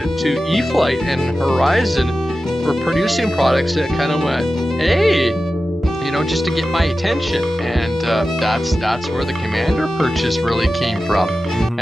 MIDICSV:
0, 0, Header, 1, 5, 480
1, 0, Start_track
1, 0, Tempo, 321199
1, 73, Time_signature, 6, 3, 24, 8
1, 17468, End_track
2, 0, Start_track
2, 0, Title_t, "Fiddle"
2, 0, Program_c, 0, 110
2, 58, Note_on_c, 0, 71, 94
2, 547, Note_on_c, 0, 74, 87
2, 569, Note_off_c, 0, 71, 0
2, 801, Note_on_c, 0, 76, 95
2, 824, Note_off_c, 0, 74, 0
2, 1038, Note_on_c, 0, 72, 84
2, 1060, Note_off_c, 0, 76, 0
2, 1266, Note_on_c, 0, 71, 89
2, 1288, Note_off_c, 0, 72, 0
2, 1496, Note_on_c, 0, 69, 98
2, 1518, Note_off_c, 0, 71, 0
2, 1738, Note_off_c, 0, 69, 0
2, 1747, Note_on_c, 0, 69, 76
2, 1973, Note_off_c, 0, 69, 0
2, 1992, Note_on_c, 0, 71, 87
2, 2227, Note_on_c, 0, 69, 99
2, 2249, Note_off_c, 0, 71, 0
2, 2448, Note_off_c, 0, 69, 0
2, 2456, Note_on_c, 0, 69, 83
2, 2715, Note_on_c, 0, 71, 92
2, 2738, Note_off_c, 0, 69, 0
2, 2947, Note_on_c, 0, 67, 89
2, 2969, Note_off_c, 0, 71, 0
2, 3427, Note_on_c, 0, 69, 80
2, 3449, Note_off_c, 0, 67, 0
2, 3648, Note_off_c, 0, 69, 0
2, 3657, Note_on_c, 0, 71, 97
2, 3888, Note_off_c, 0, 71, 0
2, 3901, Note_on_c, 0, 71, 87
2, 4144, Note_on_c, 0, 72, 95
2, 4167, Note_off_c, 0, 71, 0
2, 4370, Note_on_c, 0, 74, 105
2, 4392, Note_off_c, 0, 72, 0
2, 4594, Note_on_c, 0, 77, 95
2, 4617, Note_off_c, 0, 74, 0
2, 4841, Note_on_c, 0, 76, 99
2, 4864, Note_off_c, 0, 77, 0
2, 5090, Note_on_c, 0, 74, 100
2, 5113, Note_off_c, 0, 76, 0
2, 5341, Note_on_c, 0, 71, 88
2, 5364, Note_off_c, 0, 74, 0
2, 5563, Note_off_c, 0, 71, 0
2, 5572, Note_on_c, 0, 69, 87
2, 5825, Note_on_c, 0, 67, 98
2, 5847, Note_off_c, 0, 69, 0
2, 6289, Note_on_c, 0, 69, 88
2, 6311, Note_off_c, 0, 67, 0
2, 6537, Note_off_c, 0, 69, 0
2, 6546, Note_on_c, 0, 71, 96
2, 6772, Note_off_c, 0, 71, 0
2, 6801, Note_on_c, 0, 71, 84
2, 7032, Note_on_c, 0, 72, 83
2, 7055, Note_off_c, 0, 71, 0
2, 7272, Note_off_c, 0, 72, 0
2, 7281, Note_on_c, 0, 74, 90
2, 8176, Note_off_c, 0, 74, 0
2, 8736, Note_on_c, 0, 67, 93
2, 9208, Note_on_c, 0, 69, 80
2, 9230, Note_off_c, 0, 67, 0
2, 9451, Note_on_c, 0, 71, 95
2, 9473, Note_off_c, 0, 69, 0
2, 9670, Note_off_c, 0, 71, 0
2, 9679, Note_on_c, 0, 71, 78
2, 9912, Note_on_c, 0, 72, 91
2, 9935, Note_off_c, 0, 71, 0
2, 10169, Note_on_c, 0, 74, 98
2, 10191, Note_off_c, 0, 72, 0
2, 10418, Note_on_c, 0, 71, 80
2, 10440, Note_off_c, 0, 74, 0
2, 10569, Note_off_c, 0, 71, 0
2, 10578, Note_on_c, 0, 74, 60
2, 10650, Note_on_c, 0, 72, 86
2, 10672, Note_off_c, 0, 74, 0
2, 10880, Note_off_c, 0, 72, 0
2, 10892, Note_on_c, 0, 71, 98
2, 11303, Note_off_c, 0, 71, 0
2, 11303, Note_on_c, 0, 71, 62
2, 11381, Note_on_c, 0, 69, 86
2, 11403, Note_off_c, 0, 71, 0
2, 11605, Note_off_c, 0, 69, 0
2, 11620, Note_on_c, 0, 71, 94
2, 12114, Note_on_c, 0, 74, 88
2, 12136, Note_off_c, 0, 71, 0
2, 12332, Note_off_c, 0, 74, 0
2, 12342, Note_on_c, 0, 76, 103
2, 12570, Note_on_c, 0, 72, 91
2, 12593, Note_off_c, 0, 76, 0
2, 12812, Note_on_c, 0, 71, 94
2, 12834, Note_off_c, 0, 72, 0
2, 13063, Note_on_c, 0, 69, 92
2, 13085, Note_off_c, 0, 71, 0
2, 13286, Note_off_c, 0, 69, 0
2, 13310, Note_on_c, 0, 69, 86
2, 13551, Note_on_c, 0, 71, 87
2, 13574, Note_off_c, 0, 69, 0
2, 13779, Note_on_c, 0, 69, 93
2, 13801, Note_off_c, 0, 71, 0
2, 14268, Note_on_c, 0, 71, 89
2, 14290, Note_off_c, 0, 69, 0
2, 14511, Note_on_c, 0, 67, 95
2, 14533, Note_off_c, 0, 71, 0
2, 14993, Note_on_c, 0, 69, 94
2, 15016, Note_off_c, 0, 67, 0
2, 15221, Note_on_c, 0, 71, 105
2, 15243, Note_off_c, 0, 69, 0
2, 15445, Note_off_c, 0, 71, 0
2, 15462, Note_on_c, 0, 71, 84
2, 15670, Note_off_c, 0, 71, 0
2, 15693, Note_on_c, 0, 72, 99
2, 15935, Note_on_c, 0, 74, 109
2, 15957, Note_off_c, 0, 72, 0
2, 16182, Note_on_c, 0, 77, 100
2, 16204, Note_off_c, 0, 74, 0
2, 16405, Note_off_c, 0, 77, 0
2, 16416, Note_on_c, 0, 76, 98
2, 16660, Note_on_c, 0, 74, 109
2, 16683, Note_off_c, 0, 76, 0
2, 17125, Note_off_c, 0, 74, 0
2, 17148, Note_on_c, 0, 69, 93
2, 17366, Note_on_c, 0, 67, 105
2, 17388, Note_off_c, 0, 69, 0
2, 17468, Note_off_c, 0, 67, 0
2, 17468, End_track
3, 0, Start_track
3, 0, Title_t, "Upright piano"
3, 0, Program_c, 1, 0
3, 59, Note_on_c, 1, 52, 61
3, 297, Note_on_c, 1, 59, 51
3, 302, Note_on_c, 1, 64, 44
3, 311, Note_on_c, 1, 67, 57
3, 515, Note_off_c, 1, 59, 0
3, 520, Note_off_c, 1, 64, 0
3, 525, Note_off_c, 1, 67, 0
3, 532, Note_off_c, 1, 52, 0
3, 538, Note_on_c, 1, 59, 52
3, 542, Note_on_c, 1, 64, 48
3, 548, Note_on_c, 1, 67, 58
3, 782, Note_on_c, 1, 47, 70
3, 928, Note_off_c, 1, 59, 0
3, 931, Note_off_c, 1, 64, 0
3, 934, Note_off_c, 1, 67, 0
3, 1016, Note_on_c, 1, 59, 53
3, 1020, Note_on_c, 1, 64, 47
3, 1026, Note_on_c, 1, 67, 58
3, 1229, Note_off_c, 1, 59, 0
3, 1237, Note_off_c, 1, 64, 0
3, 1245, Note_off_c, 1, 67, 0
3, 1251, Note_on_c, 1, 59, 46
3, 1253, Note_off_c, 1, 47, 0
3, 1259, Note_on_c, 1, 64, 46
3, 1267, Note_on_c, 1, 67, 48
3, 1452, Note_off_c, 1, 59, 0
3, 1457, Note_off_c, 1, 64, 0
3, 1462, Note_off_c, 1, 67, 0
3, 1503, Note_on_c, 1, 53, 64
3, 1735, Note_on_c, 1, 62, 49
3, 1738, Note_on_c, 1, 65, 47
3, 1746, Note_on_c, 1, 69, 54
3, 1953, Note_off_c, 1, 62, 0
3, 1963, Note_off_c, 1, 65, 0
3, 1966, Note_off_c, 1, 69, 0
3, 1973, Note_off_c, 1, 53, 0
3, 1976, Note_on_c, 1, 62, 51
3, 1986, Note_on_c, 1, 65, 47
3, 1989, Note_on_c, 1, 69, 55
3, 2230, Note_on_c, 1, 53, 69
3, 2367, Note_off_c, 1, 62, 0
3, 2373, Note_off_c, 1, 65, 0
3, 2374, Note_off_c, 1, 69, 0
3, 2457, Note_on_c, 1, 62, 48
3, 2465, Note_on_c, 1, 65, 48
3, 2467, Note_on_c, 1, 69, 54
3, 2671, Note_off_c, 1, 62, 0
3, 2681, Note_off_c, 1, 69, 0
3, 2682, Note_off_c, 1, 65, 0
3, 2693, Note_on_c, 1, 62, 46
3, 2697, Note_off_c, 1, 53, 0
3, 2703, Note_on_c, 1, 69, 50
3, 2704, Note_on_c, 1, 65, 43
3, 2893, Note_off_c, 1, 62, 0
3, 2899, Note_off_c, 1, 69, 0
3, 2900, Note_off_c, 1, 65, 0
3, 2948, Note_on_c, 1, 52, 62
3, 3185, Note_on_c, 1, 59, 47
3, 3194, Note_on_c, 1, 64, 45
3, 3200, Note_on_c, 1, 67, 53
3, 3398, Note_off_c, 1, 59, 0
3, 3403, Note_off_c, 1, 64, 0
3, 3406, Note_off_c, 1, 67, 0
3, 3416, Note_off_c, 1, 52, 0
3, 3421, Note_on_c, 1, 59, 48
3, 3425, Note_on_c, 1, 64, 50
3, 3428, Note_on_c, 1, 67, 59
3, 3659, Note_on_c, 1, 47, 63
3, 3810, Note_off_c, 1, 59, 0
3, 3812, Note_off_c, 1, 64, 0
3, 3814, Note_off_c, 1, 67, 0
3, 3897, Note_on_c, 1, 59, 48
3, 3906, Note_on_c, 1, 64, 48
3, 3909, Note_on_c, 1, 67, 56
3, 4110, Note_off_c, 1, 59, 0
3, 4122, Note_off_c, 1, 64, 0
3, 4126, Note_off_c, 1, 67, 0
3, 4131, Note_off_c, 1, 47, 0
3, 4133, Note_on_c, 1, 59, 46
3, 4144, Note_on_c, 1, 64, 44
3, 4148, Note_on_c, 1, 67, 53
3, 4333, Note_off_c, 1, 59, 0
3, 4340, Note_off_c, 1, 64, 0
3, 4342, Note_off_c, 1, 67, 0
3, 4383, Note_on_c, 1, 53, 61
3, 4615, Note_on_c, 1, 62, 49
3, 4620, Note_on_c, 1, 65, 44
3, 4625, Note_on_c, 1, 69, 54
3, 4831, Note_off_c, 1, 62, 0
3, 4839, Note_off_c, 1, 65, 0
3, 4844, Note_off_c, 1, 69, 0
3, 4853, Note_off_c, 1, 53, 0
3, 4853, Note_on_c, 1, 62, 49
3, 4862, Note_on_c, 1, 65, 46
3, 4866, Note_on_c, 1, 69, 56
3, 5100, Note_on_c, 1, 53, 67
3, 5245, Note_off_c, 1, 62, 0
3, 5250, Note_off_c, 1, 65, 0
3, 5253, Note_off_c, 1, 69, 0
3, 5333, Note_on_c, 1, 62, 50
3, 5340, Note_on_c, 1, 65, 49
3, 5343, Note_on_c, 1, 69, 52
3, 5554, Note_off_c, 1, 62, 0
3, 5563, Note_off_c, 1, 65, 0
3, 5572, Note_off_c, 1, 53, 0
3, 5572, Note_off_c, 1, 69, 0
3, 5576, Note_on_c, 1, 62, 49
3, 5585, Note_on_c, 1, 65, 42
3, 5594, Note_on_c, 1, 69, 55
3, 5775, Note_off_c, 1, 62, 0
3, 5780, Note_off_c, 1, 65, 0
3, 5785, Note_off_c, 1, 69, 0
3, 5832, Note_on_c, 1, 52, 65
3, 6062, Note_on_c, 1, 59, 51
3, 6066, Note_on_c, 1, 64, 44
3, 6069, Note_on_c, 1, 67, 57
3, 6294, Note_off_c, 1, 59, 0
3, 6298, Note_off_c, 1, 52, 0
3, 6299, Note_off_c, 1, 64, 0
3, 6302, Note_off_c, 1, 67, 0
3, 6316, Note_on_c, 1, 59, 54
3, 6321, Note_on_c, 1, 64, 47
3, 6324, Note_on_c, 1, 67, 59
3, 6559, Note_on_c, 1, 47, 67
3, 6699, Note_off_c, 1, 59, 0
3, 6701, Note_off_c, 1, 64, 0
3, 6703, Note_off_c, 1, 67, 0
3, 6795, Note_on_c, 1, 59, 52
3, 6800, Note_on_c, 1, 64, 49
3, 6804, Note_on_c, 1, 67, 59
3, 7010, Note_off_c, 1, 59, 0
3, 7020, Note_off_c, 1, 64, 0
3, 7021, Note_off_c, 1, 47, 0
3, 7024, Note_off_c, 1, 67, 0
3, 7032, Note_on_c, 1, 59, 46
3, 7042, Note_on_c, 1, 64, 41
3, 7046, Note_on_c, 1, 67, 50
3, 7224, Note_off_c, 1, 59, 0
3, 7230, Note_off_c, 1, 64, 0
3, 7233, Note_off_c, 1, 67, 0
3, 7269, Note_on_c, 1, 53, 63
3, 7511, Note_on_c, 1, 62, 48
3, 7517, Note_on_c, 1, 65, 46
3, 7526, Note_on_c, 1, 69, 53
3, 7732, Note_off_c, 1, 62, 0
3, 7736, Note_off_c, 1, 53, 0
3, 7737, Note_off_c, 1, 65, 0
3, 7744, Note_off_c, 1, 69, 0
3, 7754, Note_on_c, 1, 62, 53
3, 7759, Note_on_c, 1, 65, 47
3, 7766, Note_on_c, 1, 69, 57
3, 8001, Note_on_c, 1, 53, 61
3, 8137, Note_off_c, 1, 62, 0
3, 8140, Note_off_c, 1, 65, 0
3, 8144, Note_off_c, 1, 69, 0
3, 8244, Note_on_c, 1, 62, 50
3, 8247, Note_on_c, 1, 65, 44
3, 8253, Note_on_c, 1, 69, 57
3, 8462, Note_off_c, 1, 53, 0
3, 8467, Note_off_c, 1, 62, 0
3, 8474, Note_off_c, 1, 65, 0
3, 8483, Note_off_c, 1, 69, 0
3, 8489, Note_on_c, 1, 62, 44
3, 8497, Note_on_c, 1, 65, 42
3, 8506, Note_on_c, 1, 69, 50
3, 8674, Note_off_c, 1, 62, 0
3, 8678, Note_off_c, 1, 65, 0
3, 8684, Note_off_c, 1, 69, 0
3, 8721, Note_on_c, 1, 52, 67
3, 9190, Note_on_c, 1, 59, 55
3, 9194, Note_on_c, 1, 64, 49
3, 9202, Note_on_c, 1, 67, 56
3, 9656, Note_off_c, 1, 59, 0
3, 9658, Note_off_c, 1, 64, 0
3, 9662, Note_off_c, 1, 67, 0
3, 9914, Note_on_c, 1, 59, 46
3, 9923, Note_on_c, 1, 64, 40
3, 9932, Note_on_c, 1, 67, 50
3, 10112, Note_off_c, 1, 52, 0
3, 10145, Note_off_c, 1, 59, 0
3, 10150, Note_off_c, 1, 64, 0
3, 10154, Note_off_c, 1, 67, 0
3, 10156, Note_on_c, 1, 53, 65
3, 10624, Note_on_c, 1, 62, 53
3, 10634, Note_on_c, 1, 65, 50
3, 10639, Note_on_c, 1, 69, 58
3, 11093, Note_off_c, 1, 62, 0
3, 11098, Note_off_c, 1, 65, 0
3, 11100, Note_off_c, 1, 69, 0
3, 11337, Note_on_c, 1, 62, 50
3, 11340, Note_on_c, 1, 65, 44
3, 11354, Note_on_c, 1, 69, 50
3, 11550, Note_off_c, 1, 53, 0
3, 11576, Note_off_c, 1, 62, 0
3, 11578, Note_off_c, 1, 65, 0
3, 11585, Note_off_c, 1, 69, 0
3, 11595, Note_on_c, 1, 52, 70
3, 12065, Note_on_c, 1, 59, 54
3, 12077, Note_on_c, 1, 64, 48
3, 12082, Note_on_c, 1, 67, 60
3, 12533, Note_off_c, 1, 59, 0
3, 12539, Note_off_c, 1, 64, 0
3, 12541, Note_off_c, 1, 67, 0
3, 12776, Note_on_c, 1, 59, 45
3, 12783, Note_on_c, 1, 64, 43
3, 12790, Note_on_c, 1, 67, 55
3, 12989, Note_off_c, 1, 52, 0
3, 13015, Note_off_c, 1, 59, 0
3, 13019, Note_off_c, 1, 64, 0
3, 13022, Note_off_c, 1, 67, 0
3, 13025, Note_on_c, 1, 53, 65
3, 13503, Note_on_c, 1, 62, 52
3, 13509, Note_on_c, 1, 65, 46
3, 13515, Note_on_c, 1, 69, 57
3, 13972, Note_off_c, 1, 62, 0
3, 13975, Note_off_c, 1, 65, 0
3, 13978, Note_off_c, 1, 69, 0
3, 14234, Note_on_c, 1, 62, 43
3, 14236, Note_on_c, 1, 65, 41
3, 14245, Note_on_c, 1, 69, 54
3, 14424, Note_off_c, 1, 53, 0
3, 14464, Note_off_c, 1, 62, 0
3, 14465, Note_off_c, 1, 65, 0
3, 14470, Note_off_c, 1, 69, 0
3, 14471, Note_on_c, 1, 52, 61
3, 14945, Note_on_c, 1, 59, 50
3, 14947, Note_on_c, 1, 64, 46
3, 14954, Note_on_c, 1, 67, 60
3, 15413, Note_off_c, 1, 59, 0
3, 15414, Note_off_c, 1, 64, 0
3, 15417, Note_off_c, 1, 67, 0
3, 15662, Note_on_c, 1, 59, 47
3, 15666, Note_on_c, 1, 64, 43
3, 15673, Note_on_c, 1, 67, 52
3, 15867, Note_off_c, 1, 52, 0
3, 15898, Note_off_c, 1, 59, 0
3, 15900, Note_off_c, 1, 64, 0
3, 15904, Note_off_c, 1, 67, 0
3, 15904, Note_on_c, 1, 53, 63
3, 16380, Note_on_c, 1, 62, 54
3, 16386, Note_on_c, 1, 65, 47
3, 16391, Note_on_c, 1, 69, 55
3, 16850, Note_off_c, 1, 62, 0
3, 16853, Note_off_c, 1, 65, 0
3, 16855, Note_off_c, 1, 69, 0
3, 17100, Note_on_c, 1, 62, 46
3, 17112, Note_on_c, 1, 69, 53
3, 17113, Note_on_c, 1, 65, 46
3, 17304, Note_off_c, 1, 53, 0
3, 17337, Note_off_c, 1, 62, 0
3, 17343, Note_off_c, 1, 69, 0
3, 17344, Note_off_c, 1, 65, 0
3, 17348, Note_on_c, 1, 55, 66
3, 17468, Note_off_c, 1, 55, 0
3, 17468, End_track
4, 0, Start_track
4, 0, Title_t, "Upright bass"
4, 0, Program_c, 2, 32
4, 78, Note_on_c, 2, 40, 77
4, 1487, Note_off_c, 2, 40, 0
4, 1515, Note_on_c, 2, 41, 82
4, 2925, Note_off_c, 2, 41, 0
4, 2951, Note_on_c, 2, 40, 78
4, 4363, Note_off_c, 2, 40, 0
4, 4388, Note_on_c, 2, 41, 75
4, 5801, Note_off_c, 2, 41, 0
4, 5821, Note_on_c, 2, 40, 79
4, 7237, Note_off_c, 2, 40, 0
4, 7271, Note_on_c, 2, 41, 81
4, 8682, Note_off_c, 2, 41, 0
4, 8714, Note_on_c, 2, 40, 79
4, 10123, Note_off_c, 2, 40, 0
4, 10150, Note_on_c, 2, 41, 81
4, 11561, Note_off_c, 2, 41, 0
4, 11583, Note_on_c, 2, 40, 78
4, 12997, Note_off_c, 2, 40, 0
4, 13027, Note_on_c, 2, 41, 80
4, 14439, Note_off_c, 2, 41, 0
4, 14470, Note_on_c, 2, 40, 79
4, 15880, Note_off_c, 2, 40, 0
4, 15904, Note_on_c, 2, 41, 77
4, 17318, Note_off_c, 2, 41, 0
4, 17340, Note_on_c, 2, 43, 81
4, 17468, Note_off_c, 2, 43, 0
4, 17468, End_track
5, 0, Start_track
5, 0, Title_t, "Bodhran"
5, 8716, Note_on_c, 9, 64, 83
5, 8866, Note_off_c, 9, 64, 0
5, 9435, Note_on_c, 9, 64, 82
5, 9584, Note_off_c, 9, 64, 0
5, 9674, Note_on_c, 9, 64, 66
5, 9823, Note_off_c, 9, 64, 0
5, 9914, Note_on_c, 9, 64, 62
5, 10064, Note_off_c, 9, 64, 0
5, 10152, Note_on_c, 9, 64, 88
5, 10301, Note_off_c, 9, 64, 0
5, 10629, Note_on_c, 9, 64, 65
5, 10779, Note_off_c, 9, 64, 0
5, 10867, Note_on_c, 9, 64, 74
5, 11016, Note_off_c, 9, 64, 0
5, 11106, Note_on_c, 9, 64, 61
5, 11256, Note_off_c, 9, 64, 0
5, 11341, Note_on_c, 9, 64, 59
5, 11490, Note_off_c, 9, 64, 0
5, 11588, Note_on_c, 9, 64, 81
5, 11738, Note_off_c, 9, 64, 0
5, 12062, Note_on_c, 9, 64, 59
5, 12212, Note_off_c, 9, 64, 0
5, 12299, Note_on_c, 9, 64, 82
5, 12448, Note_off_c, 9, 64, 0
5, 12536, Note_on_c, 9, 64, 60
5, 12686, Note_off_c, 9, 64, 0
5, 12780, Note_on_c, 9, 64, 58
5, 12929, Note_off_c, 9, 64, 0
5, 13025, Note_on_c, 9, 64, 79
5, 13174, Note_off_c, 9, 64, 0
5, 13508, Note_on_c, 9, 64, 65
5, 13657, Note_off_c, 9, 64, 0
5, 13742, Note_on_c, 9, 64, 78
5, 13891, Note_off_c, 9, 64, 0
5, 13980, Note_on_c, 9, 64, 63
5, 14129, Note_off_c, 9, 64, 0
5, 14227, Note_on_c, 9, 64, 58
5, 14377, Note_off_c, 9, 64, 0
5, 14466, Note_on_c, 9, 64, 77
5, 14616, Note_off_c, 9, 64, 0
5, 14946, Note_on_c, 9, 64, 61
5, 15095, Note_off_c, 9, 64, 0
5, 15181, Note_on_c, 9, 64, 76
5, 15330, Note_off_c, 9, 64, 0
5, 15662, Note_on_c, 9, 64, 61
5, 15811, Note_off_c, 9, 64, 0
5, 15903, Note_on_c, 9, 64, 82
5, 16053, Note_off_c, 9, 64, 0
5, 16376, Note_on_c, 9, 64, 59
5, 16525, Note_off_c, 9, 64, 0
5, 16619, Note_on_c, 9, 64, 74
5, 16769, Note_off_c, 9, 64, 0
5, 16866, Note_on_c, 9, 64, 61
5, 17015, Note_off_c, 9, 64, 0
5, 17103, Note_on_c, 9, 64, 53
5, 17252, Note_off_c, 9, 64, 0
5, 17344, Note_on_c, 9, 64, 66
5, 17468, Note_off_c, 9, 64, 0
5, 17468, End_track
0, 0, End_of_file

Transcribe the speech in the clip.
to E-flite and Horizon for producing products that kind of went, hey, you know, just to get my attention, and uh, that's that's where the Commander purchase really came from. Mhm.